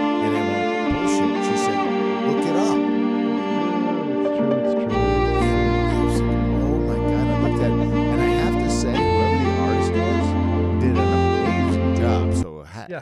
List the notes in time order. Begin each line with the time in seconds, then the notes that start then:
Already playing: A3 D4 F4 A4
0.11 F4
0.23 A4
0.35 A3 F4
0.48 D4
0.61 A3
0.73 D4
0.85 D4
0.98 G4
1.11 G3
1.23 A#3
1.36 G3 G4
1.49 A#3
1.62 D4
1.74 G4
1.87 G3 A#3
1.99 A#3
2.12 G3
2.24 A#3
2.37 D4
2.50 G4
2.62 G3
2.75 A#3
2.87 G3 A#3
3.00 A#3
3.13 D4
3.25 G4
3.37 G3 D4
3.50 A#3
3.63 G3
3.75 A#3
3.87 D4
4.00 G4
4.13 G4
4.25 D5
4.38 A#3
4.51 D5
4.64 G4
4.77 A#3
4.89 A#1 A#3 G4
5.02 D4
5.14 F4
5.27 A#4
5.39 A#3 F4
5.53 D4
5.65 A#3
5.78 D4
5.89 D4 F4
6.02 A#4
6.15 A#3
6.28 D4
6.40 A#3
6.52 D4
6.65 F4
6.78 A#4
6.90 A#3 D4
7.04 D4
7.16 A#3
7.29 D4
7.40 F4
7.54 A#4
7.66 A#3
7.79 D4
7.92 A#3 D4
8.05 D4
8.17 F4
8.30 A#4
8.42 A#3
8.55 D4
8.69 A#3
8.80 D4
8.93 F2 F4 A4
9.05 A4
9.18 A3
9.30 C4
9.42 A3 G4
9.56 C4
9.68 F4
9.81 A4
9.93 A3 F4
10.07 C4
10.20 A3 D4
10.32 C4
10.44 F4
10.57 A4
10.69 A3
10.83 C4
10.95 A3 G4
11.07 C4
11.19 F4
11.33 A4
11.45 A3 F4
11.57 C4
11.70 A3 C4
11.82 C4
11.95 F4
12.09 A4
12.21 A3
12.33 C4